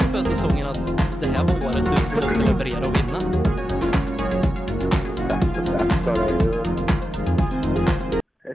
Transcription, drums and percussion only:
0.01 kick loud
0.01 clap loud
0.01 closed hi-hat soft
0.13 closed hi-hat soft
0.25 closed hi-hat medium
0.38 closed hi-hat soft
0.50 kick loud
0.50 closed hi-hat soft
0.63 closed hi-hat soft
0.74 closed hi-hat loud
0.87 closed hi-hat soft
0.99 kick loud
0.99 clap loud
0.99 closed hi-hat soft
1.12 closed hi-hat soft
1.24 closed hi-hat medium
1.36 closed hi-hat soft
1.48 kick loud
1.48 closed hi-hat soft
1.61 closed hi-hat soft
1.73 closed hi-hat loud
1.86 closed hi-hat soft
1.97 kick loud
1.97 clap loud
1.97 closed hi-hat soft
2.10 closed hi-hat soft
2.22 closed hi-hat medium
2.35 closed hi-hat soft
2.47 kick loud
2.47 closed hi-hat soft
2.59 closed hi-hat soft
2.71 closed hi-hat loud
2.84 closed hi-hat soft
2.96 kick loud
2.96 clap loud
2.96 closed hi-hat soft
3.08 closed hi-hat soft
3.20 closed hi-hat medium
3.33 closed hi-hat soft
3.45 kick loud
3.45 closed hi-hat soft
3.58 closed hi-hat soft
3.69 closed hi-hat loud
3.82 clap soft
3.82 closed hi-hat soft
3.94 kick loud
3.94 clap loud
3.94 closed hi-hat soft
4.07 closed hi-hat soft
4.19 closed hi-hat medium
4.31 closed hi-hat soft
4.43 kick loud
4.43 closed hi-hat soft
4.56 closed hi-hat soft
4.68 closed hi-hat loud
4.81 closed hi-hat soft
4.92 kick loud
4.92 clap loud
4.92 closed hi-hat soft
5.05 closed hi-hat soft
5.17 closed hi-hat medium
5.30 closed hi-hat soft
5.42 kick loud
5.42 closed hi-hat soft
5.54 closed hi-hat soft
5.66 closed hi-hat loud
5.79 closed hi-hat soft
5.91 kick loud
5.91 clap loud
5.91 closed hi-hat soft
6.04 closed hi-hat soft
6.15 closed hi-hat medium
6.28 closed hi-hat soft
6.40 kick loud
6.40 closed hi-hat soft
6.53 closed hi-hat soft
6.65 closed hi-hat loud
6.77 closed hi-hat soft
6.89 kick loud
6.89 clap loud
6.89 closed hi-hat soft
7.02 closed hi-hat soft
7.14 closed hi-hat medium
7.27 closed hi-hat soft
7.38 kick loud
7.38 closed hi-hat soft
7.51 closed hi-hat soft
7.63 closed hi-hat loud
7.76 closed hi-hat soft
7.88 kick loud
7.88 clap loud
7.88 closed hi-hat soft
8.00 closed hi-hat soft
8.12 closed hi-hat loud

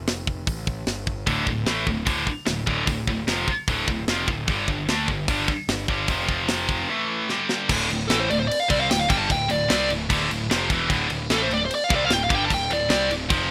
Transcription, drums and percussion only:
0.07 snare loud
0.07 open hi-hat soft
0.27 kick medium
0.47 kick loud
0.47 open hi-hat soft
0.67 kick medium
0.87 snare medium
0.87 open hi-hat soft
1.07 kick medium
1.27 kick medium
1.27 open hi-hat soft
1.47 kick medium
1.66 snare medium
1.66 open hi-hat soft
1.87 kick medium
2.06 kick loud
2.06 open hi-hat medium
2.27 kick medium
2.46 snare medium
2.46 open hi-hat soft
2.67 kick medium
2.87 kick loud
2.87 open hi-hat soft
3.07 kick medium
3.28 snare medium
3.28 open hi-hat soft
3.48 kick medium
3.68 kick loud
3.68 open hi-hat medium
3.88 kick medium
4.08 snare loud
4.08 open hi-hat soft
4.28 kick medium
4.48 kick medium
4.48 open hi-hat soft
4.68 kick medium
4.88 snare medium
4.88 open hi-hat soft
5.08 kick medium
5.28 kick loud
5.28 open hi-hat medium
5.48 kick medium
5.69 snare medium
5.69 open hi-hat medium
5.88 kick medium
6.08 kick loud
6.08 open hi-hat soft
6.29 kick medium
6.48 snare loud
6.48 open hi-hat medium
6.69 kick medium
7.29 snare soft
7.49 snare medium
7.69 kick loud
7.69 crash loud
7.69 crash medium
7.90 crash medium
8.10 snare loud
8.10 crash medium
8.31 crash medium
8.51 crash medium
8.70 kick loud
8.70 crash medium
8.91 snare loud
8.91 crash medium
9.10 kick loud
9.10 crash medium
9.30 kick medium
9.30 crash medium
9.50 crash medium
9.70 snare loud
9.70 crash medium
9.90 crash medium
10.10 kick loud
10.10 crash medium
10.31 crash medium
10.51 snare loud
10.51 crash medium
10.70 kick loud
10.70 crash medium
10.90 kick medium
10.90 crash medium
11.10 crash medium
11.30 snare medium
11.30 crash medium
11.51 crash medium
11.71 crash medium
11.90 kick loud
11.90 crash medium
12.10 snare loud
12.10 crash medium
12.30 kick loud
12.30 crash medium
12.50 kick medium
12.50 crash medium
12.70 crash medium
12.90 snare loud
12.90 crash medium
13.11 crash medium
13.30 kick loud
13.30 crash medium

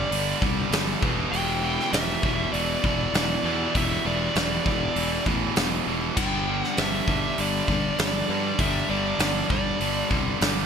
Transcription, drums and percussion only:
0.12 open hi-hat medium
0.42 kick medium
0.72 snare loud
0.72 open hi-hat medium
1.02 kick loud
1.33 open hi-hat medium
1.80 snare soft
1.93 snare loud
1.93 open hi-hat medium
2.23 kick medium
2.54 open hi-hat medium
2.84 kick medium
3.14 snare loud
3.14 open hi-hat medium
3.75 kick medium
3.75 open hi-hat medium
4.35 snare loud
4.35 open hi-hat medium
4.66 kick medium
4.96 open hi-hat medium
5.26 kick medium
5.56 snare loud
5.56 open hi-hat medium
6.17 kick loud
6.17 crash medium
6.64 snare soft
6.77 snare loud
6.77 open hi-hat medium
7.08 kick medium
7.38 open hi-hat medium
7.68 kick medium
7.99 snare loud
7.99 open hi-hat medium
8.58 kick loud
8.58 open hi-hat medium
9.19 snare loud
9.19 open hi-hat medium
9.50 kick loud
9.80 open hi-hat medium
10.11 kick medium
10.41 snare loud
10.41 open hi-hat medium

